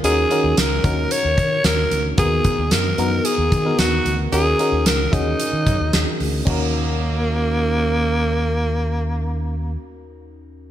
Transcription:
<<
  \new Staff \with { instrumentName = "Alto saxophone" } { \time 4/4 \key ees \minor \tempo 4 = 112 aes'4 bes'4 des''4 bes'8. r16 | aes'4 ais'4 aes'4 fis'8. r16 | aes'4 bes'8 ees'2 r8 | bes1~ |
bes1 | }
  \new Staff \with { instrumentName = "FM electric piano" } { \time 4/4 \key ees \minor <des' ees' ges' bes'>8 <des' ees' ges' bes'>4 <des' ees' ges' bes'>2 r8 | <b dis' fis' ais'>4. <b dis' fis' ais'>4~ <b dis' fis' ais'>16 <b dis' fis' ais'>4~ <b dis' fis' ais'>16 | <des' ees' ges' bes'>8 <des' ees' ges' bes'>4 <des' ees' ges' aes'>2 r8 | <des' ees' ges' bes'>1~ |
<des' ees' ges' bes'>1 | }
  \new Staff \with { instrumentName = "FM electric piano" } { \clef bass \time 4/4 \key ees \minor ees4. r2 r8 | dis4. r2 r8 | ees4. r2 r8 | ees,1~ |
ees,1 | }
  \new Staff \with { instrumentName = "Fingered electric bass" } { \clef bass \time 4/4 \key ees \minor ees,8 r16 ees,16 des,8 ees,8 r16 ees,16 ees8 ees,8 d,8 | dis,8 r16 dis,16 fis,8 fis,8 r16 dis,16 dis8 dis,8 d,8 | ees,8 r16 ees,16 des,8 ees,8 r16 ees16 ges,16 ees,16 ees,16 r16 d,8 | ees,1~ |
ees,1 | }
  \new DrumStaff \with { instrumentName = "Drums" } \drummode { \time 4/4 hh8 hh8 <hh sn tamb>8 <hh bd>8 hh8 <hh bd>8 <hh sn tamb>8 hh8 | <hh bd>8 <hh bd>8 <hh sn tamb>8 hh8 hh8 <hh bd>8 <hh sn tamb>8 hh8 | hh8 hh8 <hh sn>8 <hh bd>8 hh8 <hh bd>8 <hh sn>8 hho8 | <cymc bd>4 r4 r4 r4 |
r4 r4 r4 r4 | }
>>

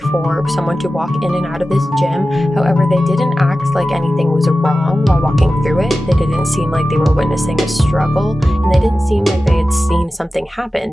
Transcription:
<<
  \new Staff \with { instrumentName = "Celesta" } { \time 4/4 \key d \lydian \tempo 4 = 143 d'''8 cis'''8 b''4. cis'''8 d'''8 r8 | cis'''8 a''8 gis''4. b''8 cis'''8 b''8 | cis'''8 cis'''8 b''4. cis'''8 e'''8 r8 | d'''8 cis'''8 b''4. cis'''8 d'''8 cis'''8 |
d'''8 cis'''8 b''4. cis'''8 d'''8 r8 | cis'''8 a''8 gis''4. b''8 cis'''8 b''8 | }
  \new Staff \with { instrumentName = "Harp" } { \clef bass \time 4/4 \key d \lydian <d d''>8 d8 a8 fis4 d8 d''4 | cis8 cis8 gis8 e4 cis8 cis''4 | cis8 cis8 gis8 e4 cis8 cis''4 | d8 d8 a8 fis4 d8 d''4 |
d8 d8 a8 fis4 d8 d''4 | r1 | }
  \new Staff \with { instrumentName = "808-style bass" } { \clef bass \time 4/4 \key d \lydian r1 | r1 | r1 | d,,8. d,,4~ d,,16 cis,,8 d,,4.~ |
d,,8. d,,4.~ d,,16 d,,4. | cis,8. cis,4 gis,16. cis,16. cis,4. | }
  \new DrumStaff \with { instrumentName = "Drums" } \drummode { \time 4/4 r4 r4 r4 r4 | r4 r4 r4 r4 | r4 r4 r4 r4 | bd8. bd16 r4 sn8 bd8 r4 |
r8. bd16 r4 sn8 bd8 r4 | bd8. bd16 r4 sn8 bd8 r4 | }
>>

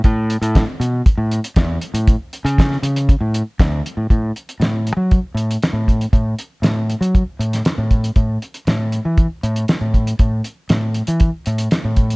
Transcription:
<<
  \new Staff \with { instrumentName = "Fingered electric bass" } { \clef bass \time 4/4 \key a \major \tempo 4 = 118 a,8. a,8 r16 b,8 r16 a,8 r16 e,8 r16 a,16~ | a,16 r8 cis8. cis8. a,8 r16 d,8 r16 a,16 | a,8 r8 a,8. fis8 r16 a,8 r16 a,8. | a,8 r8 a,8. fis8 r16 a,8 r16 a,8. |
a,8 r8 a,8. e8 r16 a,8 r16 a,8. | a,8 r8 a,8. e8 r16 a,8 r16 a,8. | }
  \new DrumStaff \with { instrumentName = "Drums" } \drummode { \time 4/4 <hh bd>8 hh16 hh16 <hh bd sn>8 hh8 <hh bd>8 hh16 hh16 <hh bd sn>8 hh16 hh16 | <hh bd>8 hh16 hh16 <hh bd sn>16 sn16 hh16 hh16 <hh bd>8 hh8 <hh bd sn>8 hh8 | <hh bd>8 hh16 hh16 <hh sn>8 hh8 <hh bd>8 hh16 hh16 <hh sn>8 <hh bd>16 hh16 | <hh bd>8 hh8 <hh sn>8 hh16 hh16 <hh bd>8 hh16 <hh sn>16 <hh sn>8 <hh bd>16 hh16 |
<hh bd>8 hh16 hh16 <hh sn>8 hh8 <hh bd>8 hh16 hh16 <hh sn>8 <hh bd>16 hh16 | <hh bd>8 hh8 <hh sn>8 hh16 hh16 <hh bd>8 hh16 hh16 <hh sn>8 <hh bd>16 hh16 | }
>>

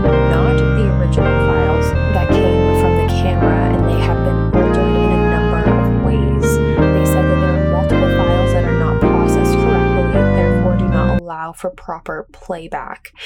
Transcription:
<<
  \new Staff \with { instrumentName = "Saxophone section" } { \time 6/8 \key ees \major \tempo 4. = 54 << { bes'4 r8 bes'4 c''8 | a'4 f'4 g'4 | aes'2 r8 bes'8 | c''4 d''8 c''4 bes'8 |
g'4. b'8 r8 c''8 | } \\ { <d' ees'>4. <d' ees'>4. | <c' ees'>4 <a c'>4 <c' ees'>4 | <ees' f'>2 r4 | g'4. g'4. |
<c' ees'>4. <d' f'>4. | } >> }
  \new Staff \with { instrumentName = "Grand piano" } { \time 6/8 \key ees \major <ees bes g' bes' c'' d''>4 r8 <ees bes g' bes' c'' d''>4 r8 | <g c' ees' f' g' a'>4 r8 <g c' ees' f' a'>4 r8 | <aes bes ees' f' aes' bes'>4 r8 <aes c' f' bes' d''>4 r8 | <g bes c' ees' bes'>4 r8 <g bes c' ees' f'>4 r8 |
<aes c' ees' f' bes'>4 r8 <g b d' f' b'>4 r8 | }
  \new Staff \with { instrumentName = "Grand piano" } { \clef bass \time 6/8 \key ees \major c4. r4. | r2. | bes,4. bes,4. | ees4. r4. |
bes,4. g,4. | }
  \new Staff \with { instrumentName = "Fingered electric bass" } { \clef bass \time 6/8 \key ees \major c,4. f,,8 ees,,8 fes,,8 | f,,4. a,,8 aes,,8 a,,8 | bes,,4. bes,,8 des,8 d,8 | ees,4. g,,8 aes,,8 a,,8 |
bes,,4. g,,8 bes,,8 b,,8 | }
>>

